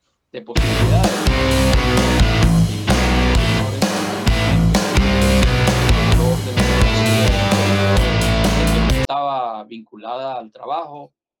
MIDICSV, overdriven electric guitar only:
0, 0, Header, 1, 2, 480
1, 0, Start_track
1, 0, Tempo, 462606
1, 598, Time_signature, 4, 2, 24, 8
1, 9392, End_track
2, 0, Start_track
2, 0, Title_t, "Overdriven electric guitar"
2, 0, Program_c, 0, 29
2, 583, Note_on_c, 0, 45, 84
2, 587, Note_on_c, 0, 52, 91
2, 595, Note_on_c, 0, 57, 103
2, 823, Note_off_c, 0, 45, 0
2, 824, Note_off_c, 0, 52, 0
2, 829, Note_off_c, 0, 57, 0
2, 835, Note_on_c, 0, 45, 59
2, 839, Note_on_c, 0, 52, 67
2, 1028, Note_off_c, 0, 45, 0
2, 1030, Note_off_c, 0, 52, 0
2, 1311, Note_on_c, 0, 48, 88
2, 1316, Note_on_c, 0, 60, 90
2, 1319, Note_on_c, 0, 55, 85
2, 1782, Note_off_c, 0, 48, 0
2, 1787, Note_on_c, 0, 47, 76
2, 1788, Note_off_c, 0, 60, 0
2, 1790, Note_off_c, 0, 55, 0
2, 1796, Note_on_c, 0, 54, 84
2, 1796, Note_on_c, 0, 59, 89
2, 2258, Note_off_c, 0, 47, 0
2, 2262, Note_on_c, 0, 45, 88
2, 2267, Note_off_c, 0, 54, 0
2, 2268, Note_off_c, 0, 59, 0
2, 2272, Note_on_c, 0, 52, 92
2, 2273, Note_on_c, 0, 57, 96
2, 2499, Note_off_c, 0, 45, 0
2, 2506, Note_off_c, 0, 52, 0
2, 2507, Note_off_c, 0, 57, 0
2, 2511, Note_on_c, 0, 45, 64
2, 2518, Note_on_c, 0, 52, 66
2, 2705, Note_off_c, 0, 45, 0
2, 2708, Note_off_c, 0, 52, 0
2, 2984, Note_on_c, 0, 47, 89
2, 2994, Note_on_c, 0, 54, 88
2, 3002, Note_on_c, 0, 59, 95
2, 3461, Note_off_c, 0, 47, 0
2, 3466, Note_off_c, 0, 54, 0
2, 3469, Note_on_c, 0, 45, 89
2, 3470, Note_off_c, 0, 59, 0
2, 3473, Note_on_c, 0, 52, 89
2, 3477, Note_on_c, 0, 57, 105
2, 3704, Note_off_c, 0, 45, 0
2, 3706, Note_off_c, 0, 52, 0
2, 3708, Note_off_c, 0, 57, 0
2, 4426, Note_on_c, 0, 45, 92
2, 4434, Note_on_c, 0, 52, 91
2, 4440, Note_on_c, 0, 57, 97
2, 4645, Note_off_c, 0, 52, 0
2, 4647, Note_off_c, 0, 45, 0
2, 4658, Note_on_c, 0, 52, 64
2, 4659, Note_on_c, 0, 45, 60
2, 4668, Note_off_c, 0, 57, 0
2, 4857, Note_off_c, 0, 45, 0
2, 4857, Note_off_c, 0, 52, 0
2, 5136, Note_on_c, 0, 48, 93
2, 5141, Note_on_c, 0, 55, 95
2, 5149, Note_on_c, 0, 60, 100
2, 5611, Note_off_c, 0, 48, 0
2, 5615, Note_off_c, 0, 55, 0
2, 5616, Note_on_c, 0, 47, 94
2, 5617, Note_off_c, 0, 60, 0
2, 5619, Note_on_c, 0, 54, 91
2, 5621, Note_on_c, 0, 59, 89
2, 6091, Note_off_c, 0, 47, 0
2, 6095, Note_on_c, 0, 45, 87
2, 6096, Note_off_c, 0, 54, 0
2, 6098, Note_off_c, 0, 59, 0
2, 6101, Note_on_c, 0, 52, 98
2, 6108, Note_on_c, 0, 57, 93
2, 6330, Note_off_c, 0, 45, 0
2, 6332, Note_off_c, 0, 52, 0
2, 6342, Note_off_c, 0, 57, 0
2, 6342, Note_on_c, 0, 45, 60
2, 6345, Note_on_c, 0, 52, 59
2, 6538, Note_off_c, 0, 45, 0
2, 6540, Note_off_c, 0, 52, 0
2, 6816, Note_on_c, 0, 47, 85
2, 6823, Note_on_c, 0, 54, 87
2, 6823, Note_on_c, 0, 59, 112
2, 7056, Note_off_c, 0, 47, 0
2, 7060, Note_off_c, 0, 54, 0
2, 7060, Note_off_c, 0, 59, 0
2, 7067, Note_on_c, 0, 57, 90
2, 7071, Note_on_c, 0, 64, 98
2, 7073, Note_on_c, 0, 69, 112
2, 7525, Note_off_c, 0, 57, 0
2, 7529, Note_on_c, 0, 55, 75
2, 7531, Note_off_c, 0, 64, 0
2, 7535, Note_on_c, 0, 62, 81
2, 7536, Note_off_c, 0, 69, 0
2, 7541, Note_on_c, 0, 67, 90
2, 8254, Note_off_c, 0, 55, 0
2, 8256, Note_on_c, 0, 45, 77
2, 8257, Note_off_c, 0, 62, 0
2, 8260, Note_off_c, 0, 67, 0
2, 8263, Note_on_c, 0, 52, 80
2, 8267, Note_on_c, 0, 57, 88
2, 9220, Note_off_c, 0, 45, 0
2, 9223, Note_off_c, 0, 52, 0
2, 9224, Note_on_c, 0, 48, 83
2, 9225, Note_off_c, 0, 57, 0
2, 9230, Note_on_c, 0, 55, 85
2, 9232, Note_on_c, 0, 60, 93
2, 9392, Note_off_c, 0, 48, 0
2, 9392, Note_off_c, 0, 55, 0
2, 9392, Note_off_c, 0, 60, 0
2, 9392, End_track
0, 0, End_of_file